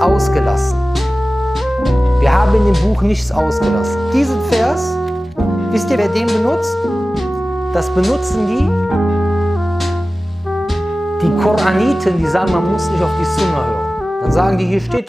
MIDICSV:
0, 0, Header, 1, 6, 480
1, 0, Start_track
1, 0, Tempo, 883652
1, 1001, Time_signature, 4, 2, 24, 8
1, 5793, Tempo, 894188
1, 8106, End_track
2, 0, Start_track
2, 0, Title_t, "Muted trumpet"
2, 0, Program_c, 0, 59
2, 0, Note_on_c, 0, 67, 70
2, 387, Note_on_c, 0, 65, 55
2, 395, Note_off_c, 0, 67, 0
2, 539, Note_on_c, 0, 69, 64
2, 548, Note_off_c, 0, 65, 0
2, 879, Note_on_c, 0, 72, 66
2, 887, Note_off_c, 0, 69, 0
2, 1030, Note_on_c, 0, 71, 72
2, 1038, Note_off_c, 0, 72, 0
2, 1625, Note_off_c, 0, 71, 0
2, 1839, Note_on_c, 0, 70, 70
2, 2282, Note_off_c, 0, 70, 0
2, 2314, Note_on_c, 0, 68, 62
2, 2444, Note_on_c, 0, 64, 45
2, 2452, Note_off_c, 0, 68, 0
2, 2466, Note_on_c, 0, 66, 71
2, 2474, Note_off_c, 0, 64, 0
2, 2856, Note_off_c, 0, 66, 0
2, 2911, Note_on_c, 0, 63, 46
2, 2964, Note_on_c, 0, 65, 67
2, 2973, Note_off_c, 0, 63, 0
2, 3269, Note_on_c, 0, 70, 66
2, 3278, Note_off_c, 0, 65, 0
2, 3739, Note_on_c, 0, 68, 63
2, 3748, Note_off_c, 0, 70, 0
2, 3910, Note_on_c, 0, 66, 64
2, 3918, Note_off_c, 0, 68, 0
2, 4371, Note_off_c, 0, 66, 0
2, 4378, Note_on_c, 0, 66, 60
2, 4716, Note_on_c, 0, 70, 69
2, 4725, Note_off_c, 0, 66, 0
2, 4867, Note_on_c, 0, 68, 71
2, 4876, Note_off_c, 0, 70, 0
2, 5195, Note_on_c, 0, 65, 58
2, 5203, Note_off_c, 0, 68, 0
2, 5461, Note_off_c, 0, 65, 0
2, 5677, Note_on_c, 0, 67, 67
2, 5808, Note_on_c, 0, 68, 62
2, 5816, Note_off_c, 0, 67, 0
2, 6282, Note_off_c, 0, 68, 0
2, 6292, Note_on_c, 0, 66, 70
2, 6591, Note_off_c, 0, 66, 0
2, 6631, Note_on_c, 0, 70, 70
2, 6770, Note_on_c, 0, 69, 70
2, 6778, Note_off_c, 0, 70, 0
2, 7589, Note_on_c, 0, 67, 67
2, 7597, Note_off_c, 0, 69, 0
2, 7859, Note_off_c, 0, 67, 0
2, 8063, Note_on_c, 0, 65, 67
2, 8106, Note_off_c, 0, 65, 0
2, 8106, End_track
3, 0, Start_track
3, 0, Title_t, "Grand piano"
3, 0, Program_c, 1, 0
3, 0, Control_c, 1, 64, 127
3, 0, Note_on_c, 1, 57, 45
3, 0, Note_on_c, 1, 60, 36
3, 0, Note_on_c, 1, 67, 51
3, 0, Note_on_c, 1, 76, 38
3, 22, Note_on_c, 1, 62, 34
3, 29, Note_on_c, 1, 65, 33
3, 37, Note_on_c, 1, 69, 39
3, 967, Note_on_c, 1, 59, 42
3, 989, Note_on_c, 1, 61, 41
3, 996, Note_off_c, 1, 62, 0
3, 998, Note_off_c, 1, 57, 0
3, 999, Note_off_c, 1, 65, 0
3, 1003, Note_off_c, 1, 60, 0
3, 1003, Note_off_c, 1, 69, 0
3, 1007, Note_on_c, 1, 62, 39
3, 1008, Note_off_c, 1, 76, 0
3, 1008, Control_c, 1, 64, 0
3, 1010, Note_off_c, 1, 67, 0
3, 1025, Note_on_c, 1, 66, 44
3, 1088, Control_c, 1, 64, 127
3, 1945, Note_off_c, 1, 59, 0
3, 1954, Note_off_c, 1, 62, 0
3, 1954, Note_off_c, 1, 66, 0
3, 1955, Note_off_c, 1, 61, 0
3, 1956, Note_on_c, 1, 56, 45
3, 1960, Note_on_c, 1, 59, 42
3, 1962, Note_on_c, 1, 62, 41
3, 1962, Note_on_c, 1, 66, 52
3, 1969, Control_c, 1, 64, 0
3, 2070, Control_c, 1, 64, 127
3, 2912, Note_off_c, 1, 56, 0
3, 2920, Note_off_c, 1, 59, 0
3, 2920, Note_on_c, 1, 56, 41
3, 2921, Note_off_c, 1, 62, 0
3, 2921, Note_off_c, 1, 66, 0
3, 2923, Note_on_c, 1, 58, 38
3, 2924, Note_on_c, 1, 61, 38
3, 2928, Control_c, 1, 64, 0
3, 2929, Note_on_c, 1, 77, 51
3, 3019, Control_c, 1, 64, 127
3, 3707, Note_off_c, 1, 58, 0
3, 3715, Note_on_c, 1, 58, 32
3, 3731, Note_on_c, 1, 60, 39
3, 4822, Note_off_c, 1, 56, 0
3, 4829, Note_off_c, 1, 60, 0
3, 4831, Note_on_c, 1, 56, 48
3, 4832, Note_off_c, 1, 58, 0
3, 4835, Note_off_c, 1, 61, 0
3, 4837, Note_on_c, 1, 60, 42
3, 4837, Note_on_c, 1, 63, 37
3, 4838, Note_off_c, 1, 77, 0
3, 4840, Control_c, 1, 64, 0
3, 4842, Note_on_c, 1, 79, 54
3, 4924, Control_c, 1, 64, 127
3, 5794, Note_off_c, 1, 56, 0
3, 5797, Note_off_c, 1, 60, 0
3, 5797, Note_off_c, 1, 63, 0
3, 5799, Note_off_c, 1, 79, 0
3, 5802, Control_c, 1, 64, 0
3, 5885, Control_c, 1, 64, 127
3, 6103, Note_on_c, 1, 56, 33
3, 6116, Note_on_c, 1, 61, 35
3, 6140, Note_on_c, 1, 62, 34
3, 6162, Note_on_c, 1, 66, 40
3, 6741, Note_on_c, 1, 55, 39
3, 6750, Note_off_c, 1, 56, 0
3, 6757, Note_off_c, 1, 61, 0
3, 6762, Note_on_c, 1, 58, 31
3, 6766, Control_c, 1, 64, 0
3, 6769, Note_off_c, 1, 62, 0
3, 6779, Note_off_c, 1, 66, 0
3, 6780, Note_on_c, 1, 62, 32
3, 6798, Note_on_c, 1, 65, 41
3, 6852, Control_c, 1, 64, 127
3, 7710, Note_off_c, 1, 58, 0
3, 7718, Note_on_c, 1, 58, 36
3, 7724, Note_on_c, 1, 60, 29
3, 7734, Note_on_c, 1, 63, 38
3, 8106, Note_off_c, 1, 55, 0
3, 8106, Note_off_c, 1, 58, 0
3, 8106, Note_off_c, 1, 60, 0
3, 8106, Note_off_c, 1, 62, 0
3, 8106, Note_off_c, 1, 63, 0
3, 8106, Note_off_c, 1, 65, 0
3, 8106, End_track
4, 0, Start_track
4, 0, Title_t, "Upright bass"
4, 0, Program_c, 2, 32
4, 41, Note_on_c, 2, 36, 61
4, 983, Note_off_c, 2, 36, 0
4, 1010, Note_on_c, 2, 35, 71
4, 1790, Note_off_c, 2, 35, 0
4, 1808, Note_on_c, 2, 38, 48
4, 1951, Note_off_c, 2, 38, 0
4, 1967, Note_on_c, 2, 40, 64
4, 2902, Note_off_c, 2, 40, 0
4, 2930, Note_on_c, 2, 42, 62
4, 3861, Note_off_c, 2, 42, 0
4, 3879, Note_on_c, 2, 37, 63
4, 4493, Note_off_c, 2, 37, 0
4, 4510, Note_on_c, 2, 41, 45
4, 4660, Note_off_c, 2, 41, 0
4, 4668, Note_on_c, 2, 42, 54
4, 4819, Note_off_c, 2, 42, 0
4, 4836, Note_on_c, 2, 41, 65
4, 5775, Note_off_c, 2, 41, 0
4, 5806, Note_on_c, 2, 40, 57
4, 6588, Note_off_c, 2, 40, 0
4, 6608, Note_on_c, 2, 40, 51
4, 6750, Note_off_c, 2, 40, 0
4, 6762, Note_on_c, 2, 39, 62
4, 7545, Note_off_c, 2, 39, 0
4, 7723, Note_on_c, 2, 34, 64
4, 8106, Note_off_c, 2, 34, 0
4, 8106, End_track
5, 0, Start_track
5, 0, Title_t, "Muted upright bass strokes"
5, 7569, Note_on_c, 9, 29, 29
5, 7623, Note_off_c, 9, 29, 0
5, 8106, End_track
6, 0, Start_track
6, 0, Title_t, "Drums"
6, 34, Note_on_c, 9, 25, 28
6, 516, Note_on_c, 9, 38, 34
6, 516, Note_on_c, 9, 44, 45
6, 570, Note_off_c, 9, 38, 0
6, 570, Note_off_c, 9, 44, 0
6, 841, Note_on_c, 9, 38, 19
6, 895, Note_off_c, 9, 38, 0
6, 1005, Note_off_c, 9, 25, 0
6, 1005, Note_on_c, 9, 25, 35
6, 1005, Note_on_c, 9, 38, 22
6, 1059, Note_off_c, 9, 38, 0
6, 1487, Note_on_c, 9, 38, 34
6, 1487, Note_on_c, 9, 44, 38
6, 1542, Note_off_c, 9, 38, 0
6, 1542, Note_off_c, 9, 44, 0
6, 1966, Note_off_c, 9, 25, 0
6, 1966, Note_on_c, 9, 25, 28
6, 1966, Note_on_c, 9, 38, 22
6, 2021, Note_off_c, 9, 38, 0
6, 2452, Note_on_c, 9, 38, 37
6, 2452, Note_on_c, 9, 44, 47
6, 2506, Note_off_c, 9, 38, 0
6, 2506, Note_off_c, 9, 44, 0
6, 2924, Note_off_c, 9, 25, 0
6, 2924, Note_on_c, 9, 25, 31
6, 3408, Note_on_c, 9, 38, 34
6, 3408, Note_on_c, 9, 44, 49
6, 3463, Note_off_c, 9, 38, 0
6, 3463, Note_off_c, 9, 44, 0
6, 3888, Note_off_c, 9, 25, 0
6, 3888, Note_on_c, 9, 25, 33
6, 3888, Note_on_c, 9, 38, 21
6, 3943, Note_off_c, 9, 38, 0
6, 4363, Note_on_c, 9, 38, 36
6, 4363, Note_on_c, 9, 44, 50
6, 4417, Note_off_c, 9, 38, 0
6, 4417, Note_off_c, 9, 44, 0
6, 4843, Note_off_c, 9, 25, 0
6, 4843, Note_on_c, 9, 25, 33
6, 5323, Note_on_c, 9, 38, 39
6, 5323, Note_on_c, 9, 44, 42
6, 5377, Note_off_c, 9, 38, 0
6, 5377, Note_off_c, 9, 44, 0
6, 5803, Note_off_c, 9, 25, 0
6, 5803, Note_on_c, 9, 25, 32
6, 5803, Note_on_c, 9, 38, 23
6, 5857, Note_off_c, 9, 38, 0
6, 6281, Note_on_c, 9, 38, 38
6, 6281, Note_on_c, 9, 44, 50
6, 6335, Note_off_c, 9, 38, 0
6, 6335, Note_off_c, 9, 44, 0
6, 6761, Note_off_c, 9, 25, 0
6, 6761, Note_on_c, 9, 25, 32
6, 6761, Note_on_c, 9, 38, 25
6, 6815, Note_off_c, 9, 38, 0
6, 7247, Note_on_c, 9, 38, 39
6, 7247, Note_on_c, 9, 44, 39
6, 7300, Note_off_c, 9, 38, 0
6, 7300, Note_off_c, 9, 44, 0
6, 7725, Note_off_c, 9, 25, 0
6, 7725, Note_on_c, 9, 25, 31
6, 8106, Note_off_c, 9, 25, 0
6, 8106, End_track
0, 0, End_of_file